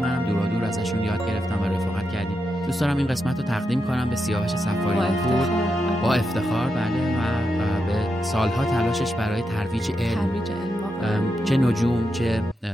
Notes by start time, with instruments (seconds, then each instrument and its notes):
Already playing: double bass section F2, synth drone F2, viola section F5
0.03 cello section A#3, viola section A#4, music box F6
0.81 cello section F#3
1.20 music box C#5 C#6
3.13 double bass section F2, synth drone F2, viola section G#3 D#5, cello section G#3, violin section G#5
3.94 violin section A5
4.73 cello section F4
6.28 viola section G3 A#4, cello section D#4
7.85 cello section F4
9.41 double bass section F2, synth drone F2, cello section F3, viola section G#4
9.80 music box C7
11.00 cello section C4
11.80 cello section A#3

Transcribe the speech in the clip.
منم دورا دور ازشون یاد گرفتم و رفاقت کردیم. دوست دارم این قسمت رو تقدیم کنم به سیاوش سفاریان پور با افتخار, آره. با افتخار بله و به سالها تلاشش برای ترویج علم, ترویج علم چه نجوم چه